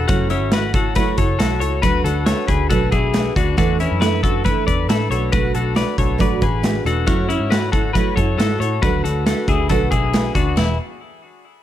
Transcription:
0.08 F#1 F#3 A3 C#4 E4 F#4 C#5, kick, closed hi-hat
0.30 C#4 E4 F#4 C#5, closed hi-hat
0.42 G#1
0.52 A3 E4 F#4 B4 C#5, snare, closed hi-hat
0.74 E4 F#4 A4 C#5, kick, closed hi-hat
0.95 F#3 A3 E4 F#4 B4 C#5, kick, closed hi-hat
1.18 F#1 E4 F#4 A4 C#5, kick, closed hi-hat
1.39 B1 A3 E4 F#4 A4 C#5, snare, closed hi-hat
1.60 C#2 F#4 A4 C#5, closed hi-hat
1.64 E4
1.82 D2 D3 F#3 A3 D4 F#4 B4, kick, closed hi-hat
2.04 D2 A3 D4 F#4 A4 B4, closed hi-hat
2.26 A3 D4 F#4 A4 B4 C#5, snare, closed hi-hat
2.48 D2 A3 D4 F#4 G#4 B4, kick, closed hi-hat
2.70 B1 D3 F#3 A3 D4 F#4 A4 B4, kick, closed hi-hat
2.92 B1 A3 D4 E4 F#4 G#4 B4, kick, closed hi-hat
3.13 A3 D4 F#4 B4, snare, closed hi-hat
3.36 D2 A3 D4 F#4 B4, kick, closed hi-hat
3.57 E2 E3 A3 D4 F#4 A4 B4, kick, closed hi-hat
3.79 C#4 D4 E4 A4 B4, closed hi-hat
3.91 F#2
4.00 A3 D4 E4 A4 B4, snare, closed hi-hat
4.22 D4 F#4 A4 B4, kick, closed hi-hat
4.44 E3 A3 D4 E4 A4 B4, kick, closed hi-hat
4.67 E2 D4 A4 B4 D5, kick, closed hi-hat
4.88 A2 A3 D4 E4 A4 B4, snare, closed hi-hat
5.10 B1 A3 D4 F#4 A4 B4 C#5, closed hi-hat
5.32 B1 B2 F#3 A3 D4 F#4 B4, kick, closed hi-hat
5.53 B1 A3 D4 F#4 A4 B4, closed hi-hat
5.75 A3 D4 F#4 B4 D5, snare, closed hi-hat
5.98 B1 A3 D4 F#4 A4 B4 C#5, kick, closed hi-hat
6.18 A1 B2 F#3 A3 D4 F#4 B4 D5, kick, closed hi-hat
6.40 A1 A3 D4 F#4 G#4 B4, kick, closed hi-hat
6.62 A3 D4 F#4 B4, snare, closed hi-hat
6.85 E1 A3 D4 F#4 A4 B4, closed hi-hat
7.06 F#2 F#3 A3 C#4 E4 F#4 C#5, kick, closed hi-hat
7.28 C#4 E4 F#4 C#5, closed hi-hat
7.40 G#2
7.50 A3 E4 F#4 B4 C#5, snare, closed hi-hat
7.72 E4 F#4 A4 C#5, kick, closed hi-hat
7.93 F#3 A3 E4 F#4 B4 C#5, kick, closed hi-hat
8.16 F#2 E4 F#4 A4 C#5, kick, closed hi-hat
8.38 G#2 A3 E4 F#4 A4 C#5, snare, closed hi-hat
8.60 A2 E4 F#4 A4 C#5, closed hi-hat
8.82 D2 D3 F#3 A3 D4 F#4 B4, kick, closed hi-hat
9.04 D2 A3 D4 F#4 A4 B4, closed hi-hat
9.26 A3 D4 F#4 A4 B4, snare, closed hi-hat
9.48 D2 A3 D4 E4 F#4 G#4 B4, kick, closed hi-hat
9.69 B1 D3 F#3 A3 D4 F#4 A4 B4, kick, closed hi-hat
9.91 B1 A3 D4 E4 F#4 G#4 B4, kick, closed hi-hat
10.14 A3 D4 F#4 B4, snare, closed hi-hat
10.35 D2 A3 D4 F#4 B4, kick, closed hi-hat
10.56 E1 E3 B3 E4 G#4 B4, snare, crash

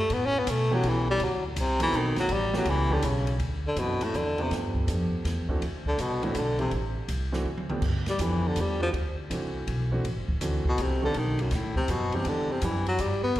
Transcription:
0.00 A3
0.10 A2 B3, kick, ride
0.26 C#4
0.39 B3
0.47 B2 A3, kick, hi-hat pedal, ride
0.71 E3 F#3 A3 B3 C#4 G4
0.83 B1, kick, ride
0.88 E3
1.10 G3
1.20 D2, kick, ride
1.24 F#3
1.46 A2
1.56 C2 C3, kick, hi-hat pedal, ride
1.80 D#3 E3 A3 B3 C4 F#4, ride
1.92 B1, kick, hi-hat pedal
1.96 D#3
2.16 F#3, muted upright bass stroke, snare, ride
2.29 A1, kick, ride
2.33 G3
2.53 E3 F#3 A3 B3 C#4 G4, snare
2.65 C#2, kick, ride
2.70 E3
2.90 D3 E3 A3 B3 C#4 G4, kick
3.02 B1 C#3, kick, hi-hat pedal, ride
3.27 ride
3.40 D2, kick, ride
3.67 D3
3.76 F#2 B2 E3 A3 C4 D4 F#4, kick, hi-hat pedal, ride
4.00 A2, muted upright bass stroke, ride
4.14 E2 D3, kick, hi-hat pedal
4.38 C3 F3 A3 B3 D4 G4, ride
4.51 G2, kick, snare, ride
4.75 kick
4.87 F2 F3 A3 B3 D4 G4, hi-hat pedal, ride
5.11 muted upright bass stroke
5.24 E2, kick, snare, ride
5.49 E3 A3 C4 D4 F#4, kick
5.61 D2, ride
5.86 D3, kick
5.98 C2 B2, kick, hi-hat pedal, ride
6.22 A2 E3 A3 C4 D4 F#4, ride
6.35 B1 D3, kick, hi-hat pedal, ride
6.59 C3 E3 G3 A3 C4 E4, ride
6.71 A1, kick, ride
7.08 C2, kick, hi-hat pedal, ride
7.32 E3 A3 C4 D4 F#4, snare
7.45 D2
7.58 high tom
7.69 F3 A3 B3 D4 G4, mid tom
7.82 G2, kick, crash
8.06 G3, snare, ride
8.19 F2 E3 F3 A3 B3 D4 G4, kick, hi-hat pedal, ride
8.47 D3
8.56 E2, kick, hi-hat pedal, ride
8.61 G3
8.80 E3 F3 A3 C4 D4 F#4
8.93 D2, kick, ride
9.30 C2 E3 A3 C4 D4 F#4, kick, hi-hat pedal, ride
9.67 B1, kick, ride
9.91 E3 A3 C4 D4 F#4
10.04 A1, kick, ride
10.16 F#1
10.28 D1, kick
10.41 D2 E3 A3 C4 D4 F#4, hi-hat pedal, ride
10.65 B2, muted upright bass stroke, kick
10.78 C2, kick, hi-hat pedal, ride
10.82 C3
11.02 D3 D#3 A3 B3 C4 A4
11.14 B1 D#3, kick, ride
11.39 F#2, ride
11.51 D#2 A2, kick, snare, ride
11.76 C3, kick
11.88 F#2 B2, kick, hi-hat pedal, ride
12.12 C3 E3 G3 B3 D4 G4, ride
12.25 E2 D3, kick, ride
12.52 C3
12.62 F#2 E3 G3 B3 D4 G4, kick, hi-hat pedal, ride
12.86 F#3, ride
12.98 G2 G3, kick, hi-hat pedal, ride
13.23 B3
13.35 A2, kick, ride

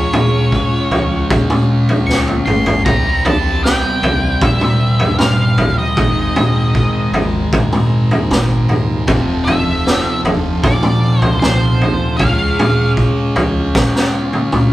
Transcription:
Already playing: C#3 G#3 C#4 F4 G#4 C#5
0.13 floor tom, mid tom
0.52 kick
0.91 C#2, floor tom
1.30 kick, floor tom
1.50 mid tom
1.89 floor tom
2.07 C#2 C#6, snare
2.28 high tom
2.46 G#1 C6, mid tom
2.66 floor tom
2.85 C2 C3 E3 G3 C4 G4 A#5, kick, floor tom
3.25 A5, floor tom
3.64 G5, snare
4.02 C2, floor tom
4.41 E5, kick, floor tom
4.61 mid tom
4.99 G2, floor tom
5.19 F5, snare, mid tom
5.57 A1, floor tom
5.78 D#5
5.96 G#1 G#2 D#3 G#3 G#4 A#4, kick, floor tom
6.36 floor tom, mid tom
6.75 kick
7.12 G#1, floor tom
7.53 kick, floor tom
7.73 mid tom
8.11 floor tom
8.30 G#1, snare, mid tom
8.69 D#2, floor tom
9.07 F1 F2 C3 F3 C4 F4 A4, kick, floor tom
9.45 E5, floor tom
9.87 snare
10.24 F1, floor tom
10.63 D5, kick, floor tom
10.83 mid tom
11.21 C2 C5, floor tom
11.39 C5, snare, mid tom
11.81 A#1, floor tom
12.17 C#2 C#3 G#3 C#4 G#4 F5, kick, floor tom
12.21 C#4
12.59 floor tom, mid tom
12.97 kick
13.36 C#2, floor tom
13.75 kick, snare
13.96 snare
14.33 high tom
14.52 C#2, mid tom

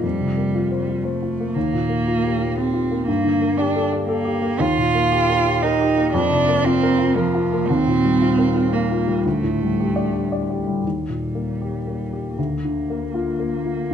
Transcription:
0.03 F2 G3
0.20 C3
0.38 A#3
0.55 F4
0.72 C5
0.78 G3
0.89 F4
1.04 A3 C5
1.22 F4
1.40 A#3
1.54 D#2 A#3
1.73 A#2
1.89 A#3
2.07 F4
2.24 G4
2.39 F4
2.57 C4 G4
2.74 F4
2.91 A#3
3.07 G2 A#3
3.24 D3
3.42 A#3
3.57 D4 G4
3.76 A4
3.93 G4
4.08 A#3 A4
4.25 G4
4.42 A#3
4.60 D#2 F4
4.78 A#2
4.95 A#3
5.12 G4
5.29 A#4
5.46 G4
5.62 D#4 A#4
5.81 G4
5.97 A#3
6.13 F2 D4
6.30 C3
6.48 A#3
6.64 C4 F4
6.83 A#4
6.99 F4
7.16 F3 A#4
7.34 F4
7.53 A#3
7.68 D#2 C4
7.87 A#2
8.05 G3
8.21 F4
8.39 A#4
8.55 F4
8.73 A#3 A#4
8.91 F4
9.07 G3
9.26 D2 A3
9.43 A2
9.63 G3
9.80 G4
9.96 D5
10.14 G4
10.32 D5
10.50 G4
10.67 G3
10.84 D#2 G3
11.09 A#2
11.35 A#3
11.61 G4
11.87 A#3
12.13 G4
12.37 D2 A#3
12.65 D3
12.90 A#3
13.14 F4
13.40 A#3
13.65 F4

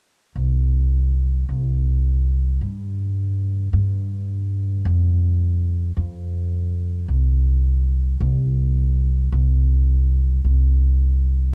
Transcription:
0.36 C2
1.49 C2
2.61 G2
3.73 G2
4.85 F2
5.97 F2
7.08 C2
8.21 C2
9.32 C2
10.44 C2

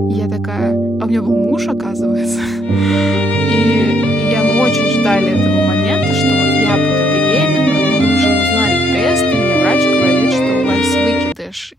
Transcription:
Already playing: G2 G4
0.58 A#3 F4 D5
1.27 A#3 F4 D5
1.98 A#3 F4 D5
2.68 G2 D4 A#4
2.91 D5
3.13 G4
3.34 D3 C4
3.57 A#3
3.79 G4
4.03 D3 A#3 D5
4.24 D5
4.47 G4
4.69 D3 C4
4.91 A#3
5.04 D4
5.12 G4
5.34 G2 C4 D#5
5.57 D#5
5.70 D4
5.80 G4
6.02 D3 C4 F5
6.23 C4
6.36 D4
6.45 G4
6.68 D3 D#5
6.90 C5
7.13 G4
7.34 D#3 D#4
7.57 C4
7.67 D5
7.78 G4
7.99 F2 D4 F5
8.23 D#5
8.35 C4
8.43 A4
8.65 C3 F4
8.89 C4
8.98 D#5
9.10 A4
9.32 C3 F4 D5
9.55 D#4
9.65 G4
9.78 A4
9.99 C3 F4
10.22 C4
10.32 D#4 C5
10.45 A4
10.66 F2 D4 A#4
10.92 D5
11.15 A#4

